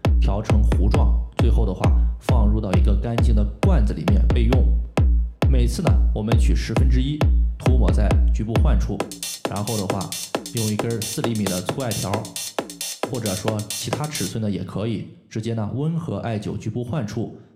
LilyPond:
\new DrumStaff \with { instrumentName = "Drums" } \drummode { \time 4/4 \tempo 4 = 134 bd4 bd8 bd8 bd4 bd4 | bd4 bd4 bd4 bd4 | bd4 bd8 bd8 bd4 bd4 | bd4 bd4 bd4 bd4 |
bd4 bd8 bd8 bd4 bd4 | <hh bd>16 hh16 hho16 hh16 <hh bd>16 hh16 hho16 hh16 <hh bd>16 hh16 hho16 hh16 <hh bd>16 hh16 hho16 hh16 | <hh bd>16 hh16 hho16 hh16 <hh bd>16 hh16 <hho bd>16 hh16 <hh bd>16 hh16 hho16 hh16 <hh bd>16 hh16 hho16 hh16 | <hh bd>16 hh16 hho16 hh16 <hh bd>16 hh16 hho16 hh16 <hh bd>16 hh16 hho16 hh16 <hh bd>16 hh16 hho16 hh16 | }